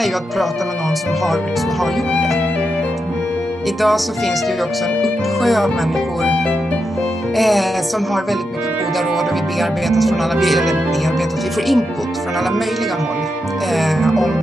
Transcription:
X:1
M:2/4
L:1/16
Q:1/4=117
K:Bb
V:1 name="Violin"
f2 e2 d4 | c2 B2 A2 G2 | g2 =e2 d2 c2 | B4 z4 |
f2 e2 d4 | c2 B2 A2 G2 | g2 =e2 d2 c2 | B6 z2 |
B4 A2 G2- | G4 c4 | c8 | d4 A2 z2 |
B8- | B4 c4 |]
V:2 name="Grand piano"
B,,2 d2 F2 d2 | G,,2 [Gd]2 E,,2 [Gc]2 | =E,,2 B2 G2 B2 | F,,2 [FB]2 F,,2 [FA]2 |
B,,2 B2 F2 B2 | G,,2 [GB]2 E,,2 [Gc]2 | =E,,2 [Gc]2 F,,2 [Fc]2 | B,,2 d2 F2 d2 |
B,,2 d2 F2 d2 | G,,2 [Gd]2 E,,2 [Gc]2 | =E,,2 B2 G2 B2 | F,,2 [FB]2 F,,2 [FA]2 |
B,,2 B2 F2 B2 | G,,2 [GB]2 E,,2 [Gc]2 |]
V:3 name="Cello"
F,8 | G,8 | B,8 | B,4 C2 D2 |
B,4 A,4 | G,4 C4 | B,4 A,4 | B,4 D2 C2 |
F2 E2 D4 | C2 B,2 A,2 G,2 | G2 =E2 D2 C2 | B,4 z C D E |
F2 E2 D4 | C2 B,2 A,2 G,2 |]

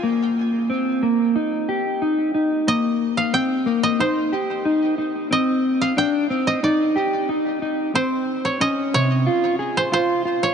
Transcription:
X:1
M:4/4
L:1/16
Q:1/4=91
K:Cm
V:1 name="Koto"
g6 z8 z2 | e3 f g3 e c3 z4 z | e3 f g3 e d3 z4 z | c3 _d e2 d4- d c c3 d |]
V:2 name="Clean electric guitar"
B,4 C2 B,2 E2 G2 E2 E2 | B,4 C2 B,2 E2 G2 E2 E2 | C4 D2 C2 E2 G2 E2 E2 | C4 _D2 C,2 F2 A2 F2 F2 |]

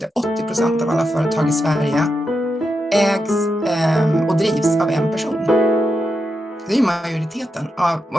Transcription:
X:1
M:4/4
L:1/8
Q:1/4=177
K:Emix
V:1 name="Grand piano"
z [A,A]2 [_B,_B]2 [Ee]2 [A,A] | [D,D]2 [A,A] [D,D]2 [B,B]2 [Ee]- | [Ee] [A,A]2 [G,G]2 [Ee]2 [A,A] | [E,E]2 [A,A] [E,E]2 [A,A]2 [Ee] |
[A,EFGAB]8- | [A,EFGAB]8 |]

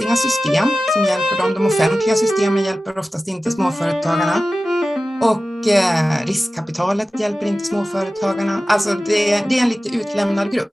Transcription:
X:1
M:3/4
L:1/16
Q:1/4=104
K:Bb
V:1 name="Viola"
c3 d c2 e d c2 B A | G B A2 G2 z6 | B, C D2 E2 F G F D C2 | B,8- B,2 z2 |
[K:F] C D E2 F2 G A E2 F G | F E D2 C2 B, C D2 E G |]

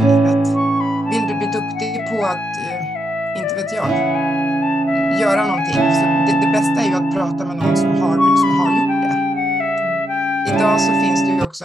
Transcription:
X:1
M:4/4
L:1/16
Q:1/4=63
K:A
V:1 name="Flute"
z2 c' b a g2 f e g2 f e2 d e | f g2 a e2 f g a6 z2 | [K:Amix] z2 c' b a g2 f e2 g2 a4 |]
V:2 name="Nylon-string guitar" clef=bass
[A,,E,C]16 | [C,E,E]8 [C,E,E]8 | [K:Amix] [C,G,E]12 [C,G,E]4 |]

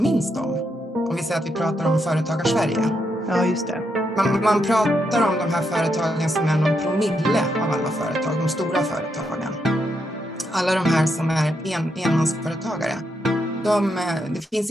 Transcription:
X:1
M:4/4
L:1/16
Q:1/4=100
K:Cmix
V:1 name="Synth pluck"
[Ee]2 [Cc]3 z [B,B] z3 [G,G] z [Cc]3 z | [B,B]2 [A,A]3 z [B,B] z3 [A,A] z [G,G]3 z | [Dd]2 [Cc]3 z [A,A] z3 [G,G] z [Dd]3 z | [Cc]2 [A,A]3 z [Cc] z3 [Dd] z4 z |
z16 | z16 |]
V:2 name="Synth stab" clef=bass
[C,G,B,E]16 | [B,,C,G,E]12 [C,G,B,E]4 | [C,F,A,D]16 | [C,F,A,D]16 |
[C,G,B,E]6 z2 [C,G,B,E]6 z2 | [C,G,B,E]6 z2 [C,G,B,E]6 z2 |]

